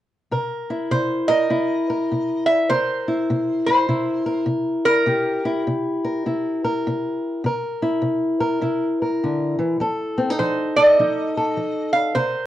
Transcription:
0.31 C3 A#4
0.70 E4
0.91 C3 C5
1.28 A#4 D#5
1.50 C3 E4
1.90 A#4
2.12 C3
2.46 E5
2.70 C3 A#4 C5
3.08 E4
3.30 C3
3.66 A#4 C5
3.89 C3 E4
4.26 A#4
4.46 C3
4.85 A#4
5.06 C3 G4
5.45 E4
5.67 C3
6.05 A#4
6.26 C3 E4
6.64 A#4
6.87 C3
7.44 C3 A#4
7.83 E4
8.02 C3
8.40 A#4
8.61 C3 E4
9.02 A#4
9.23 D3
9.59 E3
9.80 F3 A4
10.18 C4
10.30 D#4
10.39 F3 C5
10.76 A4 D#5
10.99 F3 D#4
11.38 A4
11.57 F3
11.93 F5
12.15 C3 A#4 C5

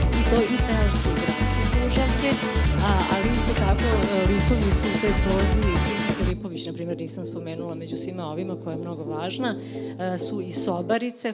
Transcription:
Already playing: B1 D3 A3 B3 D4 F#4 A4
0.02 kick
0.13 D4, snare, closed hi-hat, ride
0.26 A1 A3 B3 D4 F#4 A4, closed hi-hat
0.36 B3, snare, closed hi-hat, ride
0.48 B3
0.59 B3 D4 F#4 A4, kick, closed hi-hat, open hi-hat
0.71 B1, snare, closed hi-hat
0.81 B3, kick, closed hi-hat, ride
0.94 snare
1.04 B1 B3 D4 F#4 A4, kick, closed hi-hat, ride
1.17 B3, snare, closed hi-hat
1.28 snare, closed hi-hat, ride
1.40 F#1 B3 D4 F#4 A4, snare
1.50 snare, closed hi-hat, ride
1.62 snare, closed hi-hat
1.73 B1 B3 D4 F#4 A4, kick, closed hi-hat, ride
1.96 D4, snare, closed hi-hat, ride
2.09 A1 A3 B3 D4 F#4 A4, snare, closed hi-hat
2.19 B3, snare, closed hi-hat, ride
2.31 B3, snare, ride
2.42 B3 D4 F#4 A4, snare, closed hi-hat
2.55 D2, snare, closed hi-hat, ride
2.65 C4 D4 F#4, kick, closed hi-hat, ride
2.78 snare
2.88 D2 C4 D4 F#4 A4, snare, closed hi-hat, ride
3.00 D4, snare, closed hi-hat
3.11 snare, closed hi-hat, ride
3.23 D1 C4 D4 F#4 A4, snare
3.33 snare, closed hi-hat, ride
3.46 snare, closed hi-hat
3.56 D2 C4 D4 F#4 A4, closed hi-hat, ride
3.69 kick
3.79 F#4, snare, closed hi-hat, ride
3.92 C2 C4 D4 F#4 A4, closed hi-hat
4.02 D4, snare, closed hi-hat, ride
4.15 D4
4.25 C4 D4 F#4 A4, kick, closed hi-hat, open hi-hat
4.38 D2, snare, closed hi-hat
4.48 D4, kick, closed hi-hat, ride
4.61 snare
4.71 D2 C4 D4 F#4 A4, kick, closed hi-hat, ride
4.83 D4, snare, closed hi-hat
4.94 snare, closed hi-hat, ride
5.06 D1 C4 D4 F#4 A4, snare
5.17 kick, closed hi-hat, ride
5.29 snare, closed hi-hat
5.39 D2 C4 D4 F#4 A4, snare, closed hi-hat, ride
5.52 kick, closed hi-hat, ride
5.63 C5, kick, closed hi-hat, ride
5.74 D2 C4 D4 F#4 A4, snare, closed hi-hat
5.85 D4, snare, closed hi-hat, ride
5.98 D4, snare, closed hi-hat
6.09 C4 D4 F#4 A4, snare, closed hi-hat, ride
6.21 A1, snare, closed hi-hat
6.31 A2 G3 C4 A4, downlifter
6.54 C4 E4 G4 A4
6.89 C4 E4 G4 A4
7.23 C4 E4 G4 A4
7.58 C4 E4 G4 A4
7.92 C4 E4 G4 A4
8.38 C4 E4 G4 A4
8.73 C4 E4 G4 A4
9.06 C4 E4 G4 A4
9.41 C4 E4 G4 A4
9.75 C4 E4 G4 A4
10.20 C4 E4 G4 A4
10.56 C4 E4 G4 A4
10.89 C4 E4 G4 A4

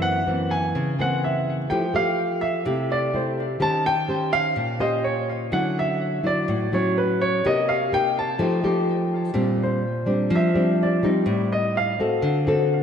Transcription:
Already playing: F#2 E3 A#3 C4
0.02 F#5
0.27 E3 A#3 C4
0.51 G#5
0.75 C#3
0.99 E3 A#3 C4 F#5
1.24 E5
1.70 F3 A3 E4 G4 G5
1.94 A3 G4 F5
2.41 E5
2.66 C3 A3 E4 G4
2.92 D5
3.13 A3 E4 G4 C5
3.60 D#3 C#4 G4 C5 A5
3.86 G5
4.08 C#4 G4 C5
4.33 F5
4.56 A#2
4.79 C#4 G4 C5 D#5
5.04 C#5
5.52 D3 F#3 C#4 E4 F#5
5.79 E5
6.23 F#3 E4 D5
6.48 A2
6.73 F#3 C#4 E4 C#5
6.98 B4
7.21 C#5
7.44 C3 A#3 D#4 G4 D#5
7.69 F5
7.92 A#3 D#4 G4 G5
8.19 A5
8.39 F3 A3 D#4 G4
8.64 A3 D#4 G4
9.34 A#2 G3 C4 D4
9.63 C5
10.06 G3 C4 D4
10.30 F3
10.35 E5
10.54 G3 C4 D4
10.83 D5
11.03 G3 C4 D#4
11.26 A2
11.52 D#5
11.77 F5
11.99 C4 F#4 A4
12.22 D3
12.47 C4 F#4 A4

